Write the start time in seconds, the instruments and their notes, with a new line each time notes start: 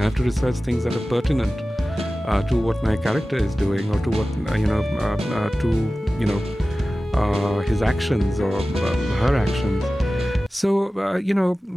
0.00 fingered electric bass G#1, snare
0.17 fingered electric bass G1, upright piano F#3 B3 E4 G#4, kick, closed hi-hat
0.26 fingered electric bass G#1
0.36 fingered electric bass A1, upright piano E3 B3 C#4 A4, kick, closed hi-hat
0.71 fingered electric bass E2, upright piano E3 B3 C#4 A4, alto saxophone A4, closed hi-hat
0.90 upright piano E3 B3 C#4 A4, snare, closed hi-hat
1.08 muted fingered electric bass stroke
1.24 fingered electric bass B1, upright piano E3 B3 C#4 A4, alto saxophone C#5, kick, closed hi-hat
1.44 fingered electric bass A2, upright piano E3 B3 C#4 A4, alto saxophone D5, kick, closed hi-hat
1.78 fingered electric bass E2, upright piano E3 B3 C#4 A4, kick, closed hi-hat
1.89 alto saxophone E5
1.97 upright piano E3 B3 C#4 A4, alto saxophone E5, snare, closed hi-hat
2.31 fingered electric bass G#1, upright piano E3 B3 C#4 A4, kick, closed hi-hat
2.51 fingered electric bass A1, upright piano E3 B3 C#4 A4, alto saxophone C#5, kick, closed hi-hat
2.86 fingered electric bass E2, upright piano E3 B3 C#4 A4, kick, closed hi-hat
3.05 upright piano E3 B3 C#4 A4, snare, closed hi-hat
3.22 muted fingered electric bass stroke
3.39 fingered electric bass B1, upright piano E3 B3 C#4 A4 C#5, kick, closed hi-hat
3.49 closed hi-hat
3.58 fingered electric bass A2, upright piano E3 B3 C#4 A4 E5, kick, closed hi-hat
3.76 snare
3.92 fingered electric bass E2, upright piano E3 B3 C#4 A4 F#5, kick, closed hi-hat
4.12 fingered electric bass C#2, upright piano E3 B3 C#4 A4 G#5, snare, closed hi-hat
4.46 fingered electric bass A1, upright piano E3 B3 C#4 A4 A5, closed hi-hat
4.57 closed hi-hat
4.65 fingered electric bass D2, upright piano F#3 D4 E4 A4, alto saxophone D5, kick, closed hi-hat
4.99 fingered electric bass A1, upright piano F#3 D4 E4 A4, closed hi-hat
5.19 upright piano F#3 D4 E4 A4, alto saxophone B4, snare, closed hi-hat
5.36 muted fingered electric bass stroke
5.52 fingered electric bass D2, upright piano F#3 D4 E4 A4, kick, closed hi-hat
5.72 fingered electric bass D3, upright piano F#3 D4 E4 A4, alto saxophone A4, kick, closed hi-hat
6.07 fingered electric bass A1, upright piano F#3 D4 E4 A4, kick, closed hi-hat
6.25 upright piano F#3 D4 E4 A4, snare, closed hi-hat
6.43 snare
6.60 fingered electric bass D#2, upright piano F#3 D4 E4 B4, alto saxophone G#4, kick, closed hi-hat
6.70 closed hi-hat
6.78 fingered electric bass E1, upright piano F#3 B3 E4 G#4, kick, closed hi-hat
7.13 fingered electric bass B1, upright piano F#3 B3 E4 B4, kick, closed hi-hat
7.33 upright piano F#3 B3 E4 G#4, snare, closed hi-hat
7.50 muted fingered electric bass stroke
7.66 fingered electric bass F#1, upright piano F#3 B3 E4 G#4, kick, closed hi-hat
7.85 fingered electric bass E2, upright piano F#3 B3 E4 G#4, kick, closed hi-hat
8.20 fingered electric bass B1, upright piano F#3 B3 E4 G#4, kick, closed hi-hat
8.39 upright piano F#3 B3 E4 F#4, alto saxophone A4, muted fingered electric bass stroke
8.57 fingered electric bass D2, snare
8.74 fingered electric bass E2, upright piano F#3 B3 E4 B4, alto saxophone B4, snare
8.84 snare
8.92 fingered electric bass B1, upright piano A3 B3 D4 F#4 B4, kick, crash
9.27 upright piano A3 B3 D4 F#4 B4, alto saxophone A4, kick, ride
9.38 fingered electric bass B1
9.46 upright piano A3 B3 D4 F#4 D5, snare, ride
9.80 fingered electric bass C#2, upright piano A3 B3 D4 F#4 B4, alto saxophone C#5, ride
9.99 fingered electric bass B1, upright piano A3 B3 D4 F#4 B4, alto saxophone B4, kick, ride
10.18 snare
10.33 fingered electric bass G#1, upright piano A3 B3 D4 F#4 B4, kick, ride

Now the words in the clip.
I have to research things that are pertinent uh, to what my character is doing, or to what uh, you know, um, uh, to you know, uh, his actions or um, her actions. So uh, you know